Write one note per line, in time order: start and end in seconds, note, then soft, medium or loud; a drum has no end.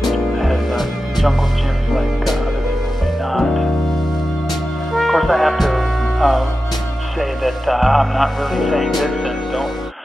0.00 0.37 A#1 medium
0.00 3.36 G#3 soft
0.00 1.86 A#3 soft
0.00 3.37 B3 soft
0.00 3.20 F4 medium
0.00 3.20 G#4 medium
0.00 3.39 C5 soft
0.00 3.20 D5 medium
0.00 brush sweep soft
0.00 snare soft
0.00 hi-hat pedal medium
0.05 1.89 D4 soft
0.05 3.39 F4 medium
0.43 0.77 D2 medium
0.78 1.14 B1 medium
0.78 snare soft
1.15 2.97 F1 medium
1.15 brush sweep soft
1.15 snare soft
1.87 3.35 A#3 soft
1.87 3.39 D4 soft
1.87 2.48 G#4 soft
2.26 2.97 A#4 soft
2.26 brush sweep soft
2.26 snare soft
2.26 hi-hat pedal medium
2.64 3.21 B4 soft
3.01 3.36 E2 medium
3.01 3.58 D5 soft
3.34 7.81 F#3 soft
3.34 7.82 A#3 soft
3.34 7.78 D#4 medium
3.34 7.78 C#5 medium
3.34 7.78 F5 medium
3.34 brush sweep soft
3.39 5.19 D#2 medium
3.39 7.83 C#4 soft
3.39 7.85 D#4 soft
3.45 7.86 F5 medium
4.49 brush sweep soft
4.49 snare soft
4.49 hi-hat pedal soft
4.92 5.31 A#4 medium
5.23 5.58 D2 medium
5.29 6.37 F#4 medium
5.60 7.78 A#1 medium
5.60 brush sweep soft
5.60 snare soft
6.71 brush sweep soft
6.71 snare soft
6.71 hi-hat pedal medium
7.82 9.93 G#1 medium
7.82 9.93 B3 medium
7.82 9.93 C#4 medium
7.82 9.93 A#4 medium
7.82 9.93 F#5 medium
7.82 brush sweep soft
8.51 9.93 F#3 medium
8.51 9.93 B3 soft
8.56 9.93 C#4 soft
8.56 9.93 D#4 soft
8.61 9.93 A#4 medium
8.93 brush sweep soft
8.93 snare soft
8.93 hi-hat pedal medium